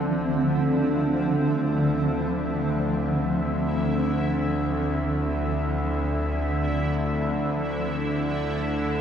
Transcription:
0.00 9.01 D2 medium
0.00 7.95 D3 medium
0.00 9.01 D3 medium
0.00 7.96 F3 medium
0.00 7.95 C4 medium
0.00 9.01 E4 medium
0.00 9.01 E5 medium

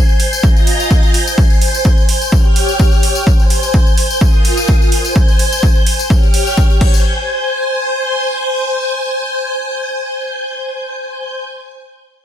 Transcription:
0.00 0.42 C5 medium
0.00 0.42 G#5 medium
0.00 2.29 G6 medium
0.09 tambourine soft
0.20 open hi-hat loud
0.33 tambourine medium
0.43 1.13 F4 medium
0.43 1.13 D#5 medium
0.43 2.30 G#5 medium
0.43 1.13 A#5 medium
0.43 kick loud
0.57 tambourine soft
0.67 open hi-hat loud
0.80 tambourine medium
0.91 kick loud
0.91 tambourine medium
1.03 tambourine soft
1.14 2.31 C5 medium
1.14 open hi-hat loud
1.27 tambourine medium
1.38 kick loud
1.38 tambourine medium
1.50 tambourine soft
1.61 open hi-hat medium
1.74 tambourine medium
1.85 kick loud
1.85 tambourine medium
1.98 tambourine soft
2.09 open hi-hat loud
2.22 tambourine medium
2.32 3.26 G4 medium
2.32 3.26 C#5 medium
2.32 3.26 G5 medium
2.32 3.26 F6 medium
2.32 kick loud
2.32 tambourine medium
2.45 tambourine soft
2.56 open hi-hat loud
2.69 tambourine medium
2.79 kick loud
2.79 tambourine medium
2.92 tambourine soft
3.03 open hi-hat loud
3.15 tambourine medium
3.27 4.20 C5 medium
3.27 4.20 G#5 medium
3.27 6.07 G6 medium
3.27 kick loud
3.27 tambourine medium
3.39 tambourine soft
3.50 open hi-hat medium
3.63 tambourine medium
3.73 kick loud
3.73 tambourine soft
3.87 tambourine soft
3.98 open hi-hat loud
4.11 tambourine medium
4.21 4.91 F4 medium
4.21 4.91 A#4 medium
4.21 6.08 G#5 medium
4.21 4.91 D#6 medium
4.21 kick loud
4.21 tambourine medium
4.34 tambourine soft
4.45 open hi-hat loud
4.57 tambourine medium
4.68 kick loud
4.68 tambourine medium
4.82 tambourine soft
4.92 6.09 C5 medium
4.92 open hi-hat loud
5.05 tambourine medium
5.16 kick loud
5.28 tambourine soft
5.39 open hi-hat loud
5.52 tambourine medium
5.63 kick medium
5.63 tambourine medium
5.75 tambourine soft
5.87 open hi-hat loud
5.99 tambourine medium
6.10 6.80 G4 medium
6.10 6.80 C#5 medium
6.10 6.80 G5 medium
6.10 6.80 F6 medium
6.10 kick loud
6.10 tambourine medium
6.23 tambourine soft
6.34 open hi-hat loud
6.47 tambourine medium
6.57 kick medium
6.57 tambourine medium
6.70 tambourine soft
6.81 11.42 C5 medium
6.81 11.42 G#5 medium
6.81 11.42 G6 medium
6.81 kick loud
6.81 crash medium
6.94 tambourine medium

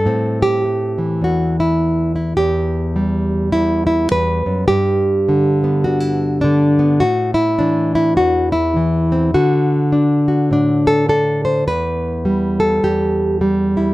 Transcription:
0.00 0.63 G3 medium
0.00 0.40 A4 loud
0.05 1.21 A2 medium
0.05 2.35 C4 medium
0.42 1.22 G4 loud
0.64 2.35 A3 soft
0.98 2.35 E3 medium
1.22 2.37 E2 soft
1.22 1.57 F#4 medium
1.60 2.14 E4 medium
2.16 2.36 E4 soft
2.37 3.52 E2 medium
2.37 3.52 G4 loud
2.96 4.67 G3 medium
3.52 4.10 E2 medium
3.52 3.85 E4 loud
3.87 4.11 E4 medium
4.11 4.46 E2 medium
4.11 4.67 B4 loud
4.46 4.69 F#2 medium
4.68 6.99 G2 medium
4.68 6.00 G4 loud
5.29 5.85 D3 medium
5.64 6.78 B3 soft
5.84 6.43 D3 medium
5.84 6.41 F#4 medium
6.00 7.00 E4 medium
6.41 7.02 D3 medium
6.41 7.01 D4 medium
6.79 6.99 B3 soft
7.00 8.18 A2 medium
7.00 7.34 F#4 loud
7.34 7.94 E4 medium
7.59 8.75 E3 medium
7.59 8.52 D4 medium
7.95 8.17 E4 medium
8.17 9.34 E2 medium
8.17 8.52 F#4 medium
8.52 9.34 E4 medium
8.76 9.32 E3 medium
9.12 9.32 C4 soft
9.34 11.67 D3 medium
9.34 10.27 F#4 loud
9.92 10.51 D4 medium
10.28 11.64 F#4 soft
10.51 11.64 A2 medium
10.51 11.07 D4 medium
10.87 11.08 A4 loud
11.09 11.64 D4 medium
11.09 11.44 A4 loud
11.45 11.67 C5 medium
11.67 12.82 E2 medium
11.67 12.59 B4 loud
12.25 13.40 G3 medium
12.60 13.41 A4 medium
12.83 13.93 E2 medium
12.83 13.93 G4 medium
13.41 13.93 G3 medium
13.77 13.93 E4 soft

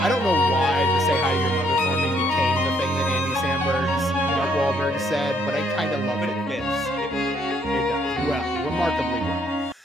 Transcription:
0.00 0.20 G2 soft
0.00 0.21 E4 soft
0.00 0.22 C5 medium
0.00 0.11 E5 medium
0.09 0.22 G5 medium
0.21 0.68 F#2 medium
0.21 0.48 F#4 soft
0.21 2.25 A#4 medium
0.21 0.60 A#5 medium
0.47 0.74 D#4 soft
0.61 0.72 G#5 medium
0.72 1.19 F#2 medium
0.72 1.00 F#4 soft
0.72 1.14 A#5 medium
0.98 1.24 D#4 soft
1.12 1.27 C#6 medium
1.24 1.70 F#2 medium
1.24 1.51 F#4 soft
1.24 1.64 C6 medium
1.50 1.75 D#4 soft
1.65 1.79 A#5 medium
1.75 2.23 F#2 medium
1.75 2.05 D#4 soft
1.75 2.16 D#6 medium
2.03 2.31 C4 soft
2.17 2.31 C#6 medium
2.29 2.75 F#2 medium
2.29 2.58 D#4 soft
2.29 2.80 D#5 medium
2.29 2.58 A#5 medium
2.56 2.81 C4 soft
2.56 2.83 C6 medium
2.81 3.27 F#2 medium
2.81 3.08 D#4 soft
2.81 3.36 C5 medium
2.81 3.37 D#6 medium
3.07 3.32 C4 soft
3.33 4.42 F2 medium
3.33 4.42 C#4 soft
3.33 4.93 C#5 medium
3.33 3.62 G#5 medium
3.61 3.73 F#5 medium
3.74 3.79 G#5 soft
3.87 3.95 A#5 medium
4.14 4.30 G#5 medium
4.28 4.40 F5 soft
4.40 4.95 F#2 soft
4.40 4.93 D#4 soft
4.40 4.84 D#5 soft
4.82 4.95 C#5 soft
4.94 6.36 G#2 soft
4.94 5.43 D#4 soft
4.94 6.29 C5 soft
4.94 6.29 D#5 soft
5.50 5.75 G#4 soft
5.77 5.90 F#4 soft
5.91 5.97 F4 soft
6.04 6.48 D#4 soft
6.46 6.58 C#4 soft
6.58 7.03 C#2 soft
6.58 6.85 C#4 soft
6.58 6.87 C#5 soft
6.58 6.86 F5 soft
6.86 7.12 C#4 soft
6.86 6.97 C5 soft
6.86 7.12 F5 soft
6.98 7.03 A#4 soft
7.11 7.56 C#2 soft
7.11 7.38 C#4 soft
7.11 7.36 G#4 soft
7.11 7.39 F5 soft
7.37 7.65 C#4 soft
7.37 7.52 F#4 soft
7.37 7.64 F5 soft
7.50 7.63 G#4 soft
7.64 8.08 C#2 soft
7.64 7.91 C#4 soft
7.64 8.03 A#4 soft
7.64 7.90 F5 soft
7.91 8.17 C#4 soft
7.91 8.17 F5 soft
8.04 8.18 G#4 soft
8.16 8.61 D#2 soft
8.16 8.43 C4 soft
8.16 8.42 F#4 medium
8.16 8.43 F#5 soft
8.42 8.69 C4 soft
8.42 8.57 F#4 soft
8.42 8.70 F#5 soft
8.55 8.67 F4 soft
8.68 9.13 D#2 soft
8.68 8.95 C4 soft
8.68 9.45 D#4 soft
8.68 8.95 F#5 soft
8.96 9.21 C4 soft
8.96 9.21 F#5 soft
9.21 9.65 F2 soft
9.21 9.47 C#4 soft
9.21 9.48 F5 soft
9.48 9.72 C#4 soft
9.48 9.72 F5 soft

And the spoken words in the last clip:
I don't know why the "Say Hi to Your Mother" for me became the thing that Andy Samberg's Mark Wahlberg either. said, but I kind of love But that it it fits. is. It fits. It does well, remarkably well.